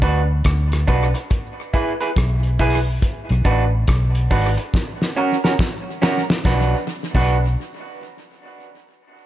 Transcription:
0.02 D2 D4 F#4 B4, kick, closed hi-hat
0.44 D2, kick, cross-stick, closed hi-hat
0.72 cross-stick, closed hi-hat
0.87 B1 D4 F#4 B4, kick, closed hi-hat
1.14 muted clean electric guitar stroke, closed hi-hat
1.31 kick, closed hi-hat
1.74 E4 G#4 B4, kick, closed hi-hat
2.01 E4 G#4 B4, closed hi-hat
2.16 B1, kick, cross-stick, closed hi-hat
2.43 closed hi-hat
2.59 E4 G#4 B4, kick, open hi-hat
3.02 kick, closed hi-hat
3.29 B1, closed hi-hat
3.45 A1 D4 F#4 B4, kick, closed hi-hat
3.88 B1, kick, cross-stick, closed hi-hat
4.15 closed hi-hat
4.31 G#1 D4 F#4 B4, kick, open hi-hat
4.57 muted clean electric guitar stroke, closed hi-hat
4.74 kick, snare
5.02 snare
5.16 C#4 F#4 A#4
5.44 C#4 F#4 A#4, snare
5.59 kick, snare
6.02 C#4 F#4 A#4, snare
6.30 snare
6.45 B1 D4 F#4 B4, kick, snare
7.15 B1 D4 F#4 B4, kick, crash

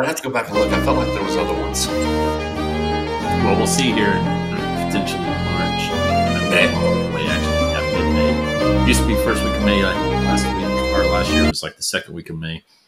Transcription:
0.51 C2 D#4 G4 C5 C6
0.55 D#4
0.71 D5 D6
0.88 D#4 C5 C6
1.21 C2 D#4 A#4 A#5
1.38 G#4 G#5
1.56 D#4
1.72 G4 G5
1.86 D#2 D#4 G4 C5 C6
1.90 D#4
2.05 A#4 A#5
2.24 D#4
2.39 G#4 G#5
2.56 D#2 D#4 G4 G5
2.73 G#4 G#5
2.91 D#4
3.06 A#4 A#5
3.19 G#3 D4 F4
3.23 F1 F2 D4 G#4 G#5
3.40 G4 G5
3.57 D4
3.74 G#4 G#5
3.90 F1 F2 D4 A#4 A#5
4.24 D4 G#4 G#5
4.58 F1 F2 D4 G4 G5
4.74 F4 F5
4.92 D4
5.08 G4 G5
5.25 F1 F2 D4 G#4 G#5
5.59 D4
5.89 F1 F2 B3 G4 D5 D6
6.10 F5 F6
6.26 B3 D#5 D#6
6.60 F1 F2 B3 D5 D6
6.77 C5 C6
6.94 B3
7.10 B4 B5
7.25 D#2 C4 G4 D#5 D#6
7.44 D5 D6
7.61 C4
7.78 C5 C6
7.94 D#2 C4 A#4 A#5
8.10 C5 C6
8.27 C4
8.44 D5 D6
8.58 C2 D#4 G4 C5 C6
8.62 C5
8.77 A#4 A#5
8.95 D#4
9.11 C5 C6
9.27 C2 D#4 D5 D6
9.61 D#4 C5 C6
9.94 C2 D#4 A#4 A#5
10.11 G#4 G#5
10.28 D#4
10.44 A#4 A#5
10.60 C2 D#4 C5 C6
10.96 D#4
11.25 D#2 D#4 G4 D#5 D#6
11.45 F5 F6

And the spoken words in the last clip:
I have to go back and look. I felt like there was other ones. Well, we'll see here in potentially March. No, May. way actually. Yeah, mid May. Used to be first week of May. I think last week or last year was like the second week of May.